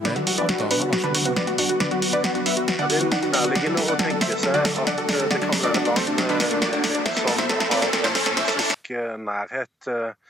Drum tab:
HH |xxoxxxoxxxoxxxox|xxoxxxoxxxoxxxox|xxoxxxoxxxoxxxox|xxoxxxoxxxoxxxox|
SD |o---o---o---o---|o---o---o---o---|o-o-o-o-o-o-o-o-|o-o-o-o-o-o-o-o-|

HH |xxoxxxoxxxoxxxox|
SD |oooooooooooooooo|